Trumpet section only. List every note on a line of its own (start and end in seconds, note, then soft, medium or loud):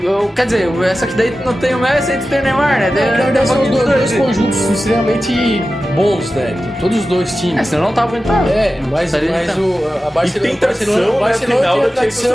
0.48 0.82 A4 medium
0.85 0.96 C5 medium
0.97 1.31 C5 medium
1.34 1.46 E5 medium
1.45 1.69 D5 medium
1.71 1.93 C5 medium
1.93 2.27 F5 medium
2.30 2.42 E5 medium
2.42 2.78 D5 medium
2.79 2.90 E5 medium
2.89 3.35 D5 medium
3.38 3.73 D5 loud
3.76 3.81 C5 loud
3.87 4.21 A#4 medium
4.25 4.36 A4 medium
4.36 4.70 A#4 loud
4.74 4.79 D5 loud
4.84 5.18 D5 loud
5.22 5.27 G5 medium
5.33 5.67 F5 loud
5.70 5.82 E5 medium
5.82 6.16 D5 medium
6.19 6.30 E5 medium
6.30 8.00 F5 medium
8.24 8.44 F5 medium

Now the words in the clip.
Eu, quer dizer, essa aqui daí não tem o Messi, aí tu tem o Neymar, né? Tem, É, na tem verdade, são dois dois. conjuntos extremamente bons, né? Todos os dois É, times. senão não tava entrando. É, mas, mas o, a E Barcelona, tem o Barcelona, na Barcelona final tem tradição